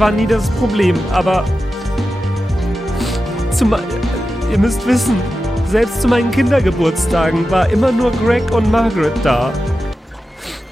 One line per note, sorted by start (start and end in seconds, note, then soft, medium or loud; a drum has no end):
0.00 0.34 C4 loud
0.00 0.42 A4 medium
0.00 0.42 C5 medium
0.00 0.42 F5 medium
0.00 0.42 C6 loud
0.06 0.17 F1 medium
0.06 0.41 F3 medium
0.06 0.41 A3 medium
0.06 0.41 C4 medium
0.06 0.16 A4 medium
0.06 0.41 A4 medium
0.06 snare medium
0.06 closed hi-hat soft
0.06 cabasa soft
0.18 0.30 F1 loud
0.18 0.25 F3 medium
0.18 open hi-hat medium
0.18 mid tom medium
0.31 0.43 F1 medium
0.31 0.42 C5 loud
0.31 closed hi-hat medium
0.31 mid tom medium
0.31 cabasa medium
0.44 0.55 G1 loud
0.44 0.54 G3 medium
0.44 1.18 G3 loud
0.44 1.18 A#3 medium
0.44 1.18 D4 medium
0.44 1.18 G4 loud
0.44 2.47 A#4 medium
0.44 1.11 A#4 loud
0.44 6.55 D5 medium
0.44 2.47 G5 medium
0.44 6.55 D6 medium
0.44 kick loud
0.44 closed hi-hat medium
0.44 crash medium
0.44 cabasa soft
0.57 0.68 G1 medium
0.57 0.67 D4 medium
0.57 closed hi-hat soft
0.57 cabasa soft
0.70 0.82 G3 loud
0.70 open hi-hat medium
0.82 0.94 G2 medium
0.82 0.93 G4 loud
0.82 closed hi-hat medium
0.82 cabasa medium
0.95 1.07 G1 loud
0.95 1.06 G3 medium
0.95 snare loud
0.95 closed hi-hat medium
0.95 cabasa medium
1.08 1.19 G1 medium
1.08 1.19 A#4 medium
1.08 closed hi-hat soft
1.08 cabasa soft
1.21 1.35 G3 medium
1.21 1.27 G3 medium
1.21 1.35 A#3 medium
1.21 1.35 D4 medium
1.21 1.53 G4 loud
1.21 1.35 A4 medium
1.21 snare soft
1.21 open hi-hat medium
1.21 mid tom medium
1.34 1.45 G1 medium
1.34 1.44 D5 loud
1.34 closed hi-hat medium
1.34 cabasa medium
1.47 1.58 G1 loud
1.47 1.57 G3 medium
1.47 kick loud
1.47 closed hi-hat medium
1.47 cabasa soft
1.59 1.71 G1 medium
1.59 1.70 D4 medium
1.59 closed hi-hat soft
1.59 cabasa soft
1.72 1.84 G3 loud
1.72 2.39 A#4 loud
1.72 open hi-hat medium
1.85 1.96 G1 medium
1.85 1.95 G4 loud
1.85 closed hi-hat medium
1.85 cabasa medium
1.98 2.09 G2 loud
1.98 2.08 G3 medium
1.98 snare loud
1.98 closed hi-hat medium
1.98 cabasa medium
2.11 2.22 G2 medium
2.11 2.21 A#4 medium
2.11 closed hi-hat soft
2.11 cabasa soft
2.24 2.35 G2 loud
2.24 2.30 G3 medium
2.24 open hi-hat medium
2.36 2.48 G2 medium
2.36 2.47 D5 loud
2.36 closed hi-hat medium
2.36 cabasa medium
2.49 2.60 A#1 loud
2.49 3.23 F3 loud
2.49 2.60 F3 medium
2.49 3.23 A#3 medium
2.49 3.23 D4 medium
2.49 3.23 F4 loud
2.49 3.16 G4 loud
2.49 6.55 A#4 medium
2.49 4.52 F5 medium
2.49 kick loud
2.49 closed hi-hat medium
2.49 cabasa soft
2.62 2.73 A#1 medium
2.62 2.72 D4 medium
2.62 closed hi-hat soft
2.62 cabasa soft
2.75 2.87 F3 loud
2.75 open hi-hat medium
2.88 2.99 F1 medium
2.88 2.98 F4 loud
2.88 closed hi-hat medium
2.88 cabasa medium
3.00 3.12 A#1 loud
3.00 3.11 F3 medium
3.00 snare loud
3.00 closed hi-hat medium
3.00 cabasa soft
3.13 3.25 A#1 medium
3.13 3.24 A#4 medium
3.13 closed hi-hat soft
3.13 cabasa soft
3.26 3.32 F3 medium
3.26 3.40 F3 medium
3.26 3.40 A#3 medium
3.26 3.40 D4 medium
3.26 4.44 F4 loud
3.26 3.40 G4 loud
3.26 open hi-hat medium
3.26 mid tom medium
3.39 3.50 A#1 medium
3.39 3.49 D5 loud
3.39 closed hi-hat medium
3.39 cabasa medium
3.52 3.63 A#1 loud
3.52 3.62 F3 medium
3.52 kick loud
3.52 closed hi-hat medium
3.52 cabasa soft
3.65 3.76 A#1 medium
3.65 3.75 D4 medium
3.65 snare soft
3.65 closed hi-hat soft
3.65 mid tom medium
3.65 cabasa soft
3.77 3.90 F3 loud
3.77 open hi-hat medium
3.90 4.01 A#1 medium
3.90 4.00 F4 loud
3.90 closed hi-hat medium
3.90 cabasa medium
4.03 4.14 A#1 loud
4.03 4.13 F3 medium
4.03 snare loud
4.03 closed hi-hat medium
4.03 cabasa soft
4.16 4.27 A#1 medium
4.16 4.26 A#4 medium
4.16 closed hi-hat soft
4.16 cabasa soft
4.29 4.40 A#1 loud
4.29 4.35 F3 medium
4.29 open hi-hat medium
4.41 4.53 A#1 medium
4.41 4.52 D5 loud
4.41 closed hi-hat medium
4.41 cabasa medium
4.54 4.66 G1 loud
4.54 4.65 G3 medium
4.54 5.28 G3 loud
4.54 5.28 A#3 medium
4.54 5.28 D4 medium
4.54 5.28 G4 loud
4.54 5.21 G4 loud
4.54 6.57 G5 medium
4.54 kick loud
4.54 closed hi-hat medium
4.54 cabasa soft
4.67 4.78 G1 medium
4.67 4.77 D4 medium
4.67 closed hi-hat soft
4.67 cabasa soft
4.80 4.92 G3 loud
4.80 open hi-hat medium
4.93 5.04 G2 medium
4.93 5.03 G4 loud
4.93 closed hi-hat medium
4.93 cabasa medium
5.05 5.17 G1 loud
5.05 5.16 G3 medium
5.05 snare loud
5.05 closed hi-hat medium
5.05 cabasa soft
5.18 5.30 G1 medium
5.18 5.29 A#4 medium
5.18 closed hi-hat soft
5.18 cabasa soft
5.31 5.45 G3 medium
5.31 5.37 G3 medium
5.31 5.45 A#3 medium
5.31 5.45 D4 medium
5.31 5.63 E4 loud
5.31 5.45 A4 loud
5.31 snare soft
5.31 open hi-hat medium
5.31 mid tom medium
5.44 5.55 G1 medium
5.44 5.54 D5 loud
5.44 closed hi-hat medium
5.44 cabasa medium
5.57 5.68 G1 loud
5.57 5.67 G3 medium
5.57 kick loud
5.57 closed hi-hat medium
5.57 cabasa soft
5.70 5.81 G1 medium
5.70 5.80 D4 medium
5.70 closed hi-hat soft
5.70 cabasa soft
5.82 5.95 G3 loud
5.82 6.49 G4 loud
5.82 open hi-hat medium
5.95 6.07 G1 medium
5.95 6.06 G4 loud
5.95 closed hi-hat medium
5.95 cabasa medium
6.08 6.19 G2 loud
6.08 6.18 G3 medium
6.08 snare loud
6.08 closed hi-hat medium
6.08 cabasa soft
6.21 6.32 G2 medium
6.21 6.31 A#4 medium
6.21 closed hi-hat soft
6.21 cabasa soft
6.34 6.45 G2 medium
6.34 6.40 G3 medium
6.34 open hi-hat medium
6.47 6.58 G2 medium
6.47 6.57 D5 loud
6.47 closed hi-hat medium
6.47 cabasa medium
6.59 6.71 F1 loud
6.59 7.33 F3 loud
6.59 6.70 F3 medium
6.59 7.33 A3 medium
6.59 7.33 C4 medium
6.59 7.33 F4 loud
6.59 8.63 A4 medium
6.59 7.26 A4 loud
6.59 8.63 C5 medium
6.59 8.63 F5 medium
6.59 8.63 C6 medium
6.59 kick loud
6.59 closed hi-hat medium
6.59 cabasa soft
6.72 6.83 F1 medium
6.72 6.83 C4 medium
6.72 closed hi-hat soft
6.72 cabasa soft
6.85 6.97 F3 loud
6.85 open hi-hat medium
6.98 7.09 C2 medium
6.98 7.08 F4 loud
6.98 closed hi-hat medium
6.98 cabasa medium
7.11 7.22 F1 loud
7.11 7.21 F3 medium
7.11 snare loud
7.11 closed hi-hat medium
7.11 cabasa soft
7.23 7.35 F1 medium
7.23 7.34 A4 medium
7.23 closed hi-hat soft
7.23 cabasa soft
7.36 7.50 F3 medium
7.36 7.43 F3 medium
7.36 7.50 A3 medium
7.36 7.50 C4 medium
7.36 7.50 G4 loud
7.36 8.54 A4 loud
7.36 open hi-hat medium
7.36 mid tom loud
7.49 7.60 F1 medium
7.49 7.59 C5 loud
7.49 closed hi-hat medium
7.49 cabasa medium
7.62 7.73 F2 loud
7.62 7.72 F3 medium
7.62 kick loud
7.62 closed hi-hat medium
7.62 cabasa soft
7.75 7.86 F2 medium
7.75 7.85 C4 medium
7.75 snare soft
7.75 closed hi-hat soft
7.75 mid tom medium
7.75 cabasa soft
7.88 8.00 F4 medium
7.88 open hi-hat medium
8.00 8.12 F1 medium
8.00 8.13 C4 medium
8.00 closed hi-hat medium
8.00 cabasa medium
8.13 8.25 F1 loud
8.13 8.24 A4 medium
8.13 snare loud
8.13 closed hi-hat medium
8.13 cabasa soft
8.26 8.37 F2 medium
8.26 8.62 F3 medium
8.26 8.62 A3 medium
8.26 8.62 C4 medium
8.26 8.36 A4 loud
8.26 8.62 A4 loud
8.26 closed hi-hat soft
8.26 cabasa soft
8.39 8.50 F1 loud
8.39 8.45 C4 medium
8.39 open hi-hat medium
8.52 8.63 F2 medium
8.52 8.62 F3 medium
8.52 closed hi-hat medium
8.52 cabasa medium
8.65 8.76 G1 loud
8.65 8.75 G3 medium
8.65 9.38 G3 loud
8.65 9.38 A#3 medium
8.65 9.38 D4 medium
8.65 9.38 G4 loud
8.65 9.31 A#4 loud
8.65 9.93 A#4 medium
8.65 9.93 D5 medium
8.65 9.93 G5 medium
8.65 9.93 D6 medium
8.65 kick loud
8.65 closed hi-hat medium
8.65 cabasa soft
8.77 8.89 G1 medium
8.77 8.88 D4 medium
8.77 closed hi-hat soft
8.77 cabasa soft
8.90 9.02 G3 loud
8.90 open hi-hat medium
9.03 9.14 G2 medium
9.03 9.13 G4 loud
9.03 closed hi-hat medium
9.03 cabasa medium
9.16 9.27 G1 loud
9.16 9.26 G3 medium
9.16 snare loud
9.16 closed hi-hat medium
9.16 cabasa soft
9.29 9.40 G1 medium
9.29 9.39 A#4 medium
9.29 closed hi-hat soft
9.29 cabasa soft
9.41 9.48 G3 medium
9.41 9.55 G3 medium
9.41 9.55 A#3 medium
9.41 9.55 D4 medium
9.41 9.73 G4 medium
9.41 9.55 A4 loud
9.41 snare soft
9.41 open hi-hat medium
9.41 mid tom loud
9.54 9.66 G1 medium
9.54 9.65 D5 loud
9.54 closed hi-hat medium
9.54 cabasa medium
9.67 9.78 G1 loud
9.67 9.77 G3 medium
9.67 kick loud
9.67 closed hi-hat soft
9.67 cabasa soft
9.80 9.91 G1 medium
9.80 9.90 D4 medium
9.80 closed hi-hat soft
9.80 cabasa soft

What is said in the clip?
war nie das Problem, aber zum, ihr müsst wissen, selbst zu meinen Kindergeburtstagen war immer nur Greg und Margaret da.